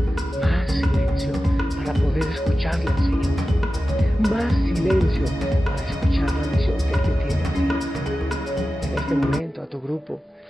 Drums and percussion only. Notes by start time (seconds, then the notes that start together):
0.07 djembe tone
0.17 cross-stick, shaker
0.33 shaker
0.43 kick, high conga, djembe tone, shaker
0.68 high conga, djembe tone, low conga, shaker
0.83 kick, cross-stick, high conga, shaker
0.94 kick, shaker
1.08 djembe slap, djembe tone, low conga
1.19 low conga, shaker
1.34 djembe slap, high conga, djembe tone, shaker
1.45 kick, shaker
1.59 cross-stick, djembe tone
1.71 shaker
1.85 djembe slap, djembe tone, high conga, shaker
1.95 kick, djembe slap, shaker
2.20 cross-stick, djembe tone, shaker
2.37 shaker
2.46 kick, djembe tone, high conga, shaker
2.72 shaker
2.87 kick, cross-stick, djembe slap, djembe tone, shaker
2.97 kick, shaker
3.12 djembe tone
3.22 low conga, shaker
3.38 djembe slap, high conga, shaker
3.48 kick, djembe tone, shaker
3.63 cross-stick
3.74 djembe tone, shaker
3.88 djembe slap, high conga, low conga, shaker
3.99 kick, shaker
4.14 djembe tone
4.24 cross-stick, shaker
4.39 djembe tone, shaker
4.50 kick, high conga, shaker
4.75 djembe tone, high conga, low conga, shaker
4.90 kick, cross-stick, shaker
5.00 kick, djembe tone, shaker
5.15 djembe slap, low conga
5.26 low conga, shaker
5.41 djembe slap, djembe tone, high conga, shaker
5.52 kick, shaker
5.66 cross-stick, djembe tone
5.77 shaker
5.92 djembe slap, high conga, shaker
6.03 kick, djembe slap, djembe tone, shaker
6.28 cross-stick, djembe tone, shaker
6.43 shaker
6.53 kick, high conga, shaker
6.68 djembe tone
6.79 shaker
6.93 kick, cross-stick, djembe slap, djembe tone, shaker
7.04 kick, shaker
7.29 djembe tone, low conga, shaker
7.45 djembe slap, high conga, shaker
7.55 djembe tone, shaker
7.70 cross-stick
7.81 shaker
7.95 djembe slap, djembe tone, high conga, low conga, shaker
8.06 djembe slap, shaker
8.21 djembe tone
8.31 cross-stick, shaker
8.47 shaker
8.57 djembe tone, high conga, shaker
8.82 high conga, djembe tone, low conga, shaker
8.97 cross-stick, high conga, shaker
9.08 shaker
9.22 cross-stick, djembe slap, high conga, djembe tone, low conga
9.33 cross-stick, low conga, shaker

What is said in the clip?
más silencio para poder escucharle al Señor. Más silencio para escuchar la misión que Él te tiene a ti. En este momento, a tu grupo,